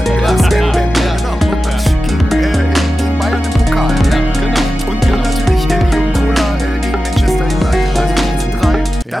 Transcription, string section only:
0.00 1.83 C#4 medium
0.00 1.83 A#4 medium
0.00 1.83 G#5 medium
1.86 9.02 D#4 medium
1.86 5.44 C#5 medium
1.86 7.24 F#5 medium
5.47 9.02 A#4 medium
7.28 9.02 G#5 medium

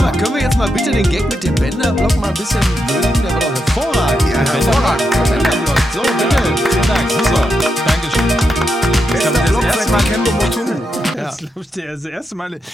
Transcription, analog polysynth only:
0.00 0.75 G#3 medium
0.00 0.75 C4 medium
0.00 0.75 D#4 medium
0.00 0.76 G5 loud
0.77 1.28 G#3 medium
0.77 1.28 C4 medium
0.77 1.28 D#4 medium
0.77 1.28 G4 medium
1.44 2.08 G#3 medium
1.44 2.08 C4 medium
1.44 2.08 D#4 medium
1.44 2.09 A#4 loud
2.88 3.38 A#3 medium
2.88 3.38 F4 medium
2.88 3.39 G4 medium
3.41 3.49 A#3 medium
3.41 3.50 D4 medium
3.41 3.50 F4 medium
3.41 3.50 G4 medium
3.93 4.96 A#3 medium
3.93 4.96 F4 medium
3.93 4.97 G4 loud
4.98 5.49 A#3 medium
4.98 5.49 F4 medium
4.98 5.49 G4 loud
5.51 5.60 A#3 medium
5.51 5.60 D4 medium
5.51 5.60 F4 medium
5.51 5.60 G4 medium
6.03 7.06 A#3 medium
6.03 7.07 F4 medium
6.03 7.07 G4 loud
7.09 7.59 A#3 medium
7.09 7.60 F4 medium
7.09 7.60 G4 medium
7.62 7.71 A#3 medium
7.62 7.71 D4 medium
7.62 7.71 F4 medium
7.62 7.71 G4 medium
8.14 9.17 A#3 loud
8.14 9.18 F4 medium
8.14 9.18 G4 loud
9.20 9.70 A#3 medium
9.20 9.70 F4 medium
9.20 9.70 G4 loud
9.87 10.50 A#3 loud
9.87 10.51 F4 medium
9.87 10.51 C5 loud

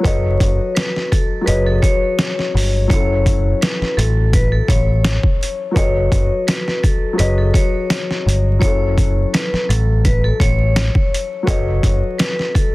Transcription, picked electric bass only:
0.05 0.36 F#1 loud
0.41 0.58 F#1 medium
1.48 1.79 F#1 loud
2.55 2.86 G1 medium
2.90 3.53 F#1 loud
3.82 muted picked electric bass stroke soft
3.98 4.60 A1 medium
4.69 5.17 A1 medium
5.76 6.07 F#1 loud
6.12 6.29 F#1 medium
7.19 7.50 F#1 loud
8.26 8.57 G1 medium
8.62 9.24 F#1 loud
9.53 muted picked electric bass stroke soft
9.69 10.31 A1 medium
10.40 10.89 A1 medium
11.48 11.79 F#1 loud
11.83 12.01 F#1 medium

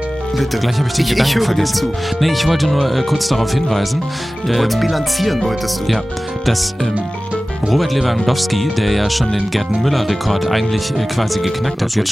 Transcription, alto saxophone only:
0.00 0.22 A#4 loud
0.21 0.47 A4 medium
0.48 0.57 F#4 medium
0.56 1.25 G4 medium
1.76 1.96 A#4 medium
1.94 2.12 A4 medium
2.11 2.28 A#4 medium
2.28 2.64 D5 loud
2.63 2.97 C5 loud
2.98 3.30 A#4 medium
3.33 3.98 A4 medium
4.54 4.73 C5 loud
4.71 5.08 E5 loud
5.07 5.41 D5 loud
5.42 5.73 C5 medium
5.76 6.76 A#4 medium
7.33 7.40 A4 loud
7.49 7.57 G4 medium
7.67 7.86 A4 loud
7.84 8.17 C5 loud
8.18 9.35 A#4 loud
9.91 10.11 D#4 medium
10.09 10.28 F4 medium
10.26 10.78 A4 loud
10.95 11.14 D#4 medium
11.13 11.29 F4 medium
11.30 11.75 A4 loud

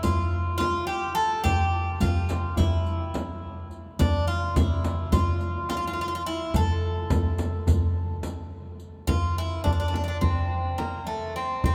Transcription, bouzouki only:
0.03 0.57 F4 medium
0.58 0.85 F4 medium
0.87 1.14 G4 medium
1.15 1.43 A4 loud
1.44 2.01 G4 loud
2.01 2.57 F4 medium
2.57 3.67 E4 medium
3.99 4.27 D4 medium
4.28 4.57 F4 medium
4.57 5.12 E4 medium
5.12 5.68 F4 medium
5.70 5.76 F4 medium
5.77 5.84 F4 medium
5.87 5.92 F4 medium
5.93 6.00 F4 medium
6.01 6.07 F4 medium
6.08 6.14 F4 medium
6.15 6.22 F4 medium
6.26 6.55 E4 medium
6.56 8.49 A4 medium
9.07 9.37 F4 loud
9.38 9.63 E4 medium
9.64 9.71 D4 medium
9.73 9.79 D4 medium
9.80 9.87 D4 medium
9.88 9.94 D4 medium
9.96 10.03 D4 medium
10.04 10.07 D4 medium
10.08 10.17 D4 medium
10.21 10.80 C4 medium
10.78 11.07 A#3 medium
11.07 11.35 A3 medium
11.36 11.65 C4 medium
11.66 11.74 C4 medium

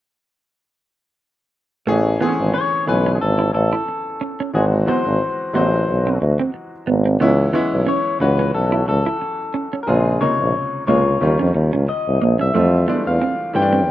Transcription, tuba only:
1.88 2.17 A1 medium
2.40 2.53 G#1 medium
2.88 3.17 B1 medium
3.22 3.51 G#1 medium
3.55 3.71 A1 medium
4.55 4.84 G#1 medium
5.07 5.19 G#1 medium
5.55 5.84 A1 medium
5.89 6.17 B1 medium
6.21 6.37 D2 medium
6.88 7.17 G#1 medium
7.21 7.50 C#2 loud
7.73 7.86 B1 medium
8.21 8.50 C#2 medium
8.54 8.84 B1 medium
8.88 9.04 C#2 medium
9.88 10.17 A#1 medium
10.40 10.53 A#1 medium
10.88 11.17 C#2 medium
11.22 11.38 D#2 medium
11.40 11.53 F2 medium
11.55 11.71 D#2 medium
11.74 11.86 C#2 medium
12.08 12.20 C2 medium
12.23 12.38 A#1 medium
12.41 12.53 C2 medium
12.55 12.84 F2 medium
13.07 13.19 E2 medium
13.55 13.90 G2 medium

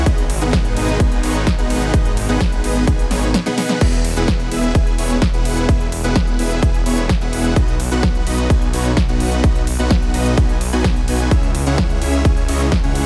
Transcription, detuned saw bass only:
0.06 0.39 G#1 loud
0.41 0.74 G#1 loud
0.77 0.98 G#1 loud
1.00 1.21 G#1 loud
1.23 1.56 G#1 loud
1.58 1.91 G#1 loud
1.94 2.27 G#1 medium
2.29 2.62 G#1 loud
2.64 2.85 G#1 loud
2.87 3.09 G#1 loud
3.11 3.34 G#1 loud
3.81 4.14 E1 loud
4.16 4.49 E1 loud
4.52 4.73 E1 loud
4.75 4.96 E1 loud
4.99 5.31 E1 loud
5.34 5.66 E1 loud
5.69 6.02 E1 loud
6.04 6.37 E1 loud
6.39 6.60 E1 loud
6.63 6.84 E1 loud
6.86 7.19 E1 medium
7.21 7.54 E1 loud
7.56 7.89 B1 loud
7.91 8.24 B1 loud
8.27 8.48 B1 loud
8.50 8.71 B1 loud
8.73 9.06 B1 loud
9.09 9.41 B1 loud
9.44 9.77 B1 loud
9.79 10.12 B1 loud
10.14 10.35 B1 loud
10.38 10.70 B1 loud
10.73 11.05 B1 loud
11.08 11.29 B1 medium
11.31 11.64 C#2 loud
11.66 11.99 C#2 loud
12.02 12.23 C#2 loud
12.25 12.46 C#2 loud
12.48 12.81 C#2 loud
12.84 13.05 C#2 loud

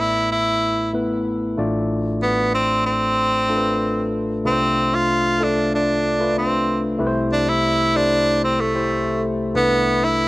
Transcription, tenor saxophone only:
0.00 0.31 E4 loud
0.32 0.91 E4 medium
2.23 2.52 B3 medium
2.54 2.84 C4 loud
2.86 4.09 C4 loud
4.47 4.96 C4 medium
4.95 5.45 F4 loud
5.43 5.74 D4 medium
5.75 6.33 D4 medium
6.38 6.82 C4 medium
7.33 7.50 D4 medium
7.49 7.98 E4 loud
7.96 8.43 D4 loud
8.44 8.62 C4 medium
8.60 9.24 A3 medium
9.56 10.06 B3 loud
10.04 10.27 E4 loud

